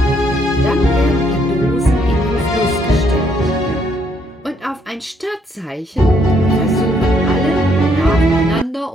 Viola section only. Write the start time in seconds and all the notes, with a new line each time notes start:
0.07 G#4
0.84 A#4
1.08 G#4
1.33 F4
1.86 F#4
2.12 G#4
2.38 A#4
2.63 G#4
3.41 F#4
5.99 F#4
6.25 F#4
6.50 F#4
6.77 F#4
7.02 F#4
7.29 F#4
7.54 F#4
7.79 F#4
8.05 E4 G#4
8.32 E4 G#4
8.56 E4 G#4